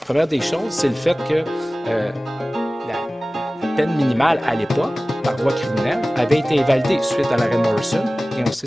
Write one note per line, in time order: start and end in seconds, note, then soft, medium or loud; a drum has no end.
0.38 0.90 F3 medium
0.38 0.63 D#4 medium
0.38 0.64 D#4 soft
0.38 0.64 G#4 soft
0.38 0.65 G#4 soft
0.38 0.65 C5 soft
0.38 0.64 C5 medium
0.38 0.65 F5 medium
0.64 0.76 D#4 soft
0.64 0.76 G#4 soft
0.64 0.77 C5 soft
0.64 0.77 F5 soft
0.77 0.88 D#4 medium
0.77 1.15 D#4 soft
0.77 0.88 G#4 medium
0.77 1.15 G#4 medium
0.77 0.88 C5 medium
0.77 1.15 C5 medium
0.77 0.88 F5 medium
0.92 1.44 C3 medium
1.06 1.18 G#4 soft
1.06 1.18 C5 soft
1.06 1.19 F5 soft
1.18 1.31 D#4 medium
1.18 1.35 D#4 soft
1.18 1.35 G#4 soft
1.18 1.32 G#4 medium
1.18 1.35 C5 medium
1.18 1.31 C5 medium
1.18 1.30 F5 medium
1.31 1.45 G#4 soft
1.31 1.45 C5 soft
1.31 1.45 F5 soft
1.45 1.97 F3 medium
1.45 1.59 D#4 medium
1.45 1.82 D#4 soft
1.45 1.82 G#4 soft
1.45 1.59 G#4 medium
1.45 1.83 C5 soft
1.45 1.59 C5 medium
1.45 1.59 F5 medium
1.60 1.71 G#4 soft
1.60 1.72 C5 soft
1.60 1.72 F5 soft
1.72 1.83 D#4 soft
1.72 1.84 G#4 soft
1.72 1.84 C5 soft
1.72 1.85 F5 soft
1.85 1.95 D#4 medium
1.85 2.09 D#4 medium
1.85 1.95 G#4 medium
1.85 2.09 G#4 soft
1.85 1.95 C5 medium
1.85 2.10 C5 medium
1.85 1.96 F5 medium
2.00 2.51 C3 medium
2.15 2.37 D#4 soft
2.15 2.37 G#4 medium
2.15 2.37 C5 medium
2.25 2.39 D#4 medium
2.25 2.39 G#4 medium
2.25 2.38 C5 medium
2.25 2.37 F5 medium
2.38 2.90 F4 medium
2.38 2.90 G#4 medium
2.38 2.52 G#4 soft
2.38 2.53 C5 soft
2.38 2.90 C#5 medium
2.38 2.52 F5 soft
2.53 3.06 A#3 medium
2.53 2.79 G#4 medium
2.53 2.79 C#5 medium
2.53 2.80 F5 medium
2.53 2.81 A#5 medium
2.80 2.92 G#4 soft
2.80 2.92 C#5 soft
2.80 2.93 F5 soft
2.80 2.93 A#5 soft
2.93 3.30 F4 medium
2.93 3.03 G#4 medium
2.93 3.30 G#4 soft
2.93 3.03 C#5 medium
2.93 3.30 C#5 medium
2.93 3.03 F5 medium
2.93 3.04 A#5 medium
3.09 3.60 F3 medium
3.21 3.33 C#5 soft
3.21 3.34 F5 soft
3.21 3.34 A#5 soft
3.34 3.51 F4 soft
3.34 3.47 G#4 medium
3.34 3.51 G#4 soft
3.34 3.47 C#5 medium
3.34 3.51 C#5 soft
3.34 3.47 F5 medium
3.34 3.46 A#5 medium
3.47 3.61 C#5 soft
3.47 3.61 F5 soft
3.47 3.60 A#5 soft
3.61 4.13 A3 medium
3.61 3.98 D#4 medium
3.61 3.74 G4 medium
3.61 3.98 G4 soft
3.61 3.74 A4 medium
3.61 3.75 C#5 medium
3.61 3.99 C#5 soft
3.61 3.74 G5 medium
3.75 3.87 A4 soft
3.75 3.88 C#5 soft
3.75 3.88 G5 soft
3.87 3.99 G4 soft
3.87 3.99 A4 soft
3.87 4.00 C#5 soft
3.87 4.00 G5 soft
4.00 4.25 D#4 medium
4.00 4.10 G4 medium
4.00 4.25 G4 medium
4.00 4.10 A4 medium
4.00 4.11 C#5 medium
4.00 4.25 C#5 medium
4.00 4.11 G5 medium
4.16 4.67 E3 medium
4.30 4.65 D#4 medium
4.30 4.66 G4 medium
4.30 4.66 C#5 medium
4.41 4.54 G4 medium
4.41 4.55 A4 medium
4.41 4.54 C#5 medium
4.41 4.53 G5 medium
4.54 4.69 A4 soft
4.54 4.68 C#5 soft
4.54 4.68 G5 soft
4.69 5.21 F3 medium
4.69 4.94 D#4 medium
4.69 4.95 D#4 soft
4.69 4.95 G#4 medium
4.69 4.95 C5 medium
4.69 4.96 F5 medium
4.69 pandeiro medium
4.83 pandeiro soft
4.95 5.07 D#4 soft
4.95 5.07 G#4 soft
4.95 5.08 C5 soft
4.95 5.09 F5 soft
4.95 pandeiro medium
5.08 5.18 D#4 medium
5.08 5.32 D#4 medium
5.08 5.18 G#4 medium
5.08 5.32 G#4 medium
5.08 5.19 C5 medium
5.08 5.32 C5 medium
5.08 5.19 F5 medium
5.08 pandeiro medium
5.23 5.74 C3 medium
5.23 5.36 C5 medium
5.23 pandeiro medium
5.37 5.73 D#4 soft
5.37 5.73 G#4 medium
5.37 5.49 G#4 soft
5.37 5.65 A#4 medium
5.37 5.49 C5 soft
5.37 5.74 C5 medium
5.37 5.49 F5 soft
5.37 pandeiro soft
5.49 5.62 D#4 medium
5.49 5.62 G#4 medium
5.49 5.61 C5 medium
5.49 5.60 F5 medium
5.49 pandeiro medium
5.61 5.76 G#4 soft
5.61 5.75 C5 soft
5.61 5.94 C5 medium
5.61 5.75 F5 soft
5.61 pandeiro soft
5.76 6.28 F3 medium
5.76 5.89 D#4 medium
5.76 5.93 D#4 soft
5.76 5.89 G#4 medium
5.76 5.93 G#4 soft
5.76 5.93 C5 medium
5.76 5.90 C5 medium
5.76 5.89 F5 medium
5.76 pandeiro medium
5.91 6.02 G#4 soft
5.91 6.02 C5 soft
5.91 6.03 F5 soft
5.91 6.18 F5 medium
5.91 pandeiro soft
6.02 6.28 D#4 medium
6.02 6.15 D#4 soft
6.02 6.29 G#4 soft
6.02 6.15 G#4 soft
6.02 6.29 C5 medium
6.02 6.15 C5 medium
6.02 6.16 F5 medium
6.02 pandeiro medium
6.16 6.26 D#4 medium
6.16 6.26 G#4 medium
6.16 6.26 C5 medium
6.16 6.30 D#5 medium
6.16 6.26 F5 medium
6.16 pandeiro medium
6.30 6.82 C3 medium
6.30 6.45 F5 medium
6.30 pandeiro medium
6.44 6.80 D#4 medium
6.44 6.80 G#4 medium
6.44 6.80 C5 medium
6.44 6.56 G5 medium
6.44 pandeiro soft
6.56 6.69 D#4 medium
6.56 6.70 G#4 medium
6.56 6.69 C5 medium
6.56 6.71 F5 medium
6.56 6.68 F5 medium
6.56 pandeiro soft
6.69 6.83 G#4 soft
6.69 6.83 C5 soft
6.69 6.86 D#5 medium
6.69 6.82 F5 soft
6.69 pandeiro soft
6.84 7.35 A#3 medium
6.84 7.07 F4 medium
6.84 7.07 G#4 medium
6.84 7.09 G#4 medium
6.84 8.54 C#5 medium
6.84 7.07 C#5 medium
6.84 7.10 C#5 medium
6.84 7.11 F5 medium
6.84 7.11 A#5 medium
6.84 pandeiro medium
6.99 pandeiro soft
7.10 7.36 F4 soft
7.10 7.23 G#4 soft
7.10 7.36 G#4 soft
7.10 7.23 C#5 soft
7.10 7.37 C#5 medium
7.10 7.24 F5 soft
7.10 7.24 A#5 soft
7.10 pandeiro medium
7.23 7.33 G#4 medium
7.23 7.34 C#5 medium
7.23 7.34 F5 medium
7.23 7.34 A#5 medium
7.23 pandeiro medium
7.37 7.89 F3 medium
7.37 pandeiro medium
7.51 7.74 F4 medium
7.51 7.74 G#4 soft
7.51 7.74 C#5 medium
7.51 7.64 C#5 soft
7.51 7.64 F5 soft
7.51 7.64 A#5 medium
7.51 pandeiro soft
7.64 7.77 G#4 medium
7.64 7.77 C#5 medium
7.64 7.77 F5 medium
7.64 7.76 A#5 medium
7.64 pandeiro medium
7.76 8.13 D#4 medium
7.76 8.14 G4 medium
7.76 8.14 C#5 medium
7.76 7.91 C#5 soft
7.76 7.91 F5 soft
7.76 7.90 A#5 soft
7.76 pandeiro medium
7.91 8.43 A3 medium
7.91 8.04 G4 medium
7.91 8.04 A4 medium
7.91 8.05 C#5 medium
7.91 8.04 G5 medium
7.91 pandeiro medium
8.05 8.18 A4 soft
8.05 8.18 C#5 soft
8.05 8.18 G5 soft
8.05 pandeiro soft
8.17 8.41 D#4 medium
8.17 8.30 G4 soft
8.17 8.41 G4 medium
8.17 8.30 A4 soft
8.17 8.41 C#5 medium
8.17 8.30 C#5 medium
8.17 8.31 G5 medium
8.17 pandeiro medium
8.31 8.41 G4 medium
8.31 8.41 A4 medium
8.31 8.41 C#5 medium
8.31 8.41 G5 medium
8.31 pandeiro soft
8.45 8.54 E3 medium
8.45 8.54 D#4 soft
8.45 8.54 G4 soft
8.45 8.54 C#5 medium
8.45 pandeiro medium